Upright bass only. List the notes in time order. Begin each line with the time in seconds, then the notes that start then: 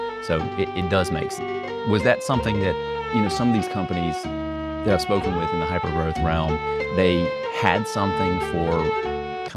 Already playing: G1
0.41 G1
1.38 G1
2.34 D2
3.29 D2
4.24 D2
5.20 D2
6.16 D2
7.12 D2
8.09 D2
9.04 D2